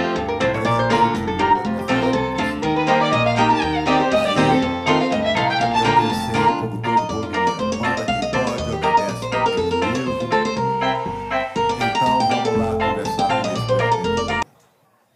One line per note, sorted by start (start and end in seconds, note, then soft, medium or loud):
0.00 0.13 F2 medium
0.00 0.14 F3 medium
0.00 0.14 A3 medium
0.00 0.15 C4 medium
0.00 0.15 F4 medium
0.00 0.15 G4 medium
0.15 0.36 D2 medium
0.15 0.39 G2 medium
0.15 0.28 A4 medium
0.28 0.40 A#4 medium
0.40 0.61 C2 medium
0.40 0.64 A2 medium
0.40 0.50 C4 medium
0.40 0.50 F4 loud
0.40 0.53 C5 medium
0.40 0.50 C5 loud
0.40 0.51 A5 loud
0.54 0.65 C#5 loud
0.65 0.98 A#1 medium
0.65 1.12 A#2 medium
0.65 0.78 D5 loud
0.79 0.90 C5 loud
0.89 1.14 D3 medium
0.89 0.99 A#3 medium
0.89 1.14 A#3 medium
0.89 1.14 D4 medium
0.89 1.00 F4 loud
0.89 1.15 F4 loud
0.89 1.03 A#4 medium
0.89 1.00 D5 loud
0.89 1.00 A#5 loud
1.04 1.15 A4 medium
1.14 1.48 F1 medium
1.14 1.38 A2 medium
1.14 1.27 A#4 medium
1.27 1.39 A4 medium
1.39 1.63 G2 medium
1.39 1.49 A#3 medium
1.39 1.49 F4 medium
1.39 1.53 G4 medium
1.39 1.49 D5 medium
1.39 1.50 A#5 loud
1.55 1.65 F#4 medium
1.64 1.81 F1 medium
1.64 2.12 F2 medium
1.64 1.78 F4 medium
1.79 1.89 G4 medium
1.88 2.10 A#1 medium
1.88 2.02 F3 medium
1.88 2.02 A3 medium
1.88 1.98 C4 loud
1.88 2.02 C4 loud
1.88 1.99 F4 medium
1.88 2.01 F4 loud
1.88 2.02 A4 medium
1.88 1.99 C5 loud
1.88 1.99 A5 loud
2.02 2.14 C4 soft
2.02 2.13 F4 medium
2.02 2.13 A#4 loud
2.13 2.35 C2 medium
2.13 2.37 C3 medium
2.13 2.36 A4 medium
2.13 2.37 A4 medium
2.38 2.60 D2 medium
2.38 2.62 D3 medium
2.38 2.48 C4 medium
2.38 2.49 F4 loud
2.38 2.49 C5 loud
2.38 2.49 A5 loud
2.62 2.97 D#2 medium
2.62 3.10 D#3 medium
2.62 2.76 A#4 medium
2.76 2.87 B4 medium
2.87 3.11 G3 medium
2.87 3.11 A#3 medium
2.87 2.98 A#3 medium
2.87 3.12 D#4 medium
2.87 2.98 G4 medium
2.87 3.12 G4 medium
2.87 3.00 C5 medium
2.87 3.01 C5 medium
2.87 2.98 D#5 loud
2.87 2.98 A#5 loud
3.01 3.11 D5 medium
3.01 3.12 D5 medium
3.12 3.46 A#1 medium
3.12 3.60 A#2 loud
3.12 3.25 D#5 medium
3.26 3.36 F5 medium
3.26 3.36 F5 loud
3.36 3.50 G3 medium
3.36 3.47 A#3 medium
3.36 3.50 A#3 medium
3.36 3.51 D#4 medium
3.36 3.47 G4 loud
3.36 3.49 G4 loud
3.36 3.48 D#5 loud
3.36 3.50 G5 loud
3.36 3.50 G5 medium
3.36 3.48 A#5 loud
3.50 3.62 D#4 medium
3.50 3.62 G4 medium
3.50 3.62 A5 loud
3.50 3.63 A5 loud
3.62 3.95 D#2 medium
3.62 3.84 D#3 medium
3.62 3.78 G5 medium
3.62 3.75 G5 loud
3.75 3.86 F5 medium
3.75 3.87 F5 medium
3.86 3.99 D#3 medium
3.86 4.00 G3 medium
3.86 3.97 C4 medium
3.86 4.00 C4 medium
3.86 3.97 G4 loud
3.86 3.98 G4 medium
3.86 4.00 D5 medium
3.86 3.97 D#5 medium
3.86 3.97 G5 loud
4.00 4.12 C4 soft
4.00 4.11 G4 medium
4.00 4.12 C5 medium
4.00 4.11 C5 medium
4.11 4.33 D2 medium
4.11 4.36 G3 medium
4.11 4.24 D#5 medium
4.11 4.25 D#5 medium
4.25 4.36 D5 loud
4.25 4.36 D5 medium
4.36 4.57 D#2 medium
4.36 4.50 D#3 loud
4.36 4.50 G3 medium
4.36 4.46 C4 loud
4.36 4.50 C4 loud
4.36 4.47 G4 medium
4.36 4.49 G4 loud
4.36 4.50 C5 medium
4.36 4.47 D#5 medium
4.36 4.47 G5 loud
4.50 4.62 C4 medium
4.50 4.61 G4 medium
4.50 4.84 A4 medium
4.61 4.95 F2 medium
4.61 5.09 F2 medium
4.86 4.99 D#3 medium
4.86 5.00 A3 medium
4.86 5.00 C4 medium
4.86 4.96 D#4 medium
4.86 4.99 F4 medium
4.86 4.96 A4 medium
4.86 4.97 F5 loud
4.86 4.97 C6 loud
5.00 5.12 C4 soft
5.00 5.11 F4 medium
5.00 5.10 F5 medium
5.00 5.11 F5 loud
5.11 5.32 D2 medium
5.11 5.35 G2 loud
5.11 5.23 D#5 medium
5.11 5.25 D#5 medium
5.24 5.37 E5 medium
5.24 5.36 E5 medium
5.35 5.57 C2 medium
5.35 5.60 A2 loud
5.35 5.45 D#4 loud
5.35 5.46 A4 loud
5.35 5.48 F5 medium
5.35 5.46 F5 loud
5.35 5.50 F5 medium
5.35 5.46 C6 loud
5.49 5.60 G5 loud
5.49 5.61 G5 loud
5.60 5.93 A#1 medium
5.60 6.08 A#2 medium
5.60 5.72 F5 medium
5.60 5.74 F5 medium
5.73 5.84 A5 loud
5.73 5.85 A5 loud
5.84 6.09 D3 medium
5.84 5.95 A#3 medium
5.84 6.09 A#3 medium
5.84 6.09 D4 medium
5.84 5.95 F4 loud
5.84 6.10 F4 medium
5.84 5.95 D5 loud
5.84 5.97 G5 medium
5.84 5.98 G5 medium
5.84 5.95 A#5 loud
5.98 6.22 A5 medium
5.98 6.22 A5 loud
6.10 6.43 F1 medium
6.10 6.57 F2 medium
6.34 6.47 D3 medium
6.34 6.44 A#3 loud
6.34 6.48 A#3 medium
6.34 6.48 D4 loud
6.34 6.45 F4 loud
6.34 6.46 F4 medium
6.34 6.45 D5 medium
6.34 6.45 A#5 loud
6.48 6.60 D4 soft
6.48 6.59 F4 medium
6.60 6.93 A#1 medium
6.84 6.94 A#3 medium
6.84 6.94 F4 medium
6.84 6.94 D5 medium
6.84 6.95 A#5 loud
6.97 7.09 D#5 medium
7.09 7.42 F2 medium
7.09 7.22 D5 medium
7.23 7.34 F4 medium
7.33 7.43 A#3 medium
7.33 7.44 F4 medium
7.33 7.47 A#4 medium
7.33 7.44 D5 medium
7.33 7.44 A#5 loud
7.47 7.58 D5 loud
7.59 7.92 F1 medium
7.59 7.72 C5 medium
7.72 7.84 C#5 loud
7.83 7.93 C4 loud
7.83 7.94 F4 medium
7.83 7.94 C5 medium
7.83 7.97 D5 medium
7.83 7.94 A5 loud
7.97 8.08 D#5 loud
8.08 8.30 C2 medium
8.08 8.21 F5 loud
8.22 8.32 D#5 loud
8.32 8.54 D2 medium
8.32 8.43 C4 medium
8.32 8.43 F4 loud
8.32 8.43 C5 medium
8.32 8.46 D5 medium
8.32 8.44 A5 loud
8.47 8.58 C#5 loud
8.58 8.91 D#2 medium
8.58 8.71 D#5 loud
8.72 8.83 G4 medium
8.82 8.92 A#3 medium
8.82 8.93 G4 medium
8.82 8.96 A#4 medium
8.82 8.93 D#5 loud
8.82 8.93 A#5 loud
8.97 9.08 D#5 loud
9.08 9.41 A#1 medium
9.08 9.21 D5 medium
9.22 9.32 C5 medium
9.32 9.42 A#3 medium
9.32 9.42 G4 medium
9.32 9.45 B4 medium
9.32 9.43 D#5 medium
9.32 9.43 A#5 loud
9.46 9.57 A#4 medium
9.57 9.91 F2 medium
9.57 9.70 A4 medium
9.71 9.82 A#4 medium
9.81 9.92 C4 medium
9.81 9.92 F4 loud
9.81 9.92 C5 loud
9.81 9.94 C5 medium
9.81 9.92 A5 loud
9.95 10.07 C#5 loud
10.07 10.28 D#2 medium
10.07 10.20 C5 medium
10.20 10.31 F4 medium
10.30 10.53 D2 medium
10.30 10.41 C4 medium
10.30 10.41 F4 medium
10.30 10.45 A4 medium
10.30 10.42 C5 loud
10.30 10.42 A5 loud
10.45 10.56 C5 loud
10.56 10.90 C2 medium
10.56 11.27 A#4 medium
10.81 10.91 C4 medium
10.81 10.91 E4 medium
10.81 10.92 C5 loud
10.81 10.92 G5 loud
11.06 11.39 G1 medium
11.31 11.41 C4 medium
11.31 11.41 E4 loud
11.31 11.41 C5 medium
11.31 11.41 G5 medium
11.56 11.89 G1 medium
11.56 11.69 A#4 medium
11.69 11.80 D5 loud
11.80 11.90 A#3 medium
11.80 11.91 G4 loud
11.80 11.91 D5 loud
11.80 11.94 G5 medium
11.80 11.91 G5 loud
11.95 12.05 A#5 loud
12.06 12.39 D2 medium
12.06 12.19 A#5 medium
12.20 12.30 G5 loud
12.30 12.40 A#3 medium
12.30 12.40 G4 medium
12.30 12.40 D5 medium
12.30 12.44 D5 medium
12.30 12.41 G5 loud
12.45 12.67 A4 medium
12.55 12.88 F1 loud
12.80 12.90 C4 loud
12.80 12.90 F4 loud
12.80 12.90 C5 loud
12.80 12.90 A5 loud
13.04 13.26 G1 medium
13.04 13.18 A5 loud
13.19 13.30 G5 loud
13.29 13.50 A1 medium
13.29 13.39 C4 medium
13.29 13.39 F4 medium
13.29 13.40 C5 loud
13.29 13.43 F5 medium
13.29 13.40 A5 loud
13.44 13.54 D#5 loud
13.54 13.88 A#1 medium
13.54 13.68 D5 medium
13.68 13.78 C5 loud
13.79 13.89 A#3 medium
13.79 13.89 F4 medium
13.79 13.91 A#4 medium
13.79 13.89 D5 loud
13.79 13.90 A#5 loud
13.92 14.03 A4 medium
14.04 14.37 F1 medium
14.04 14.17 A#4 medium
14.17 14.28 D5 loud
14.28 14.39 A#3 medium
14.28 14.39 F4 medium
14.28 14.39 D5 loud
14.28 14.41 F5 loud
14.28 14.40 A#5 loud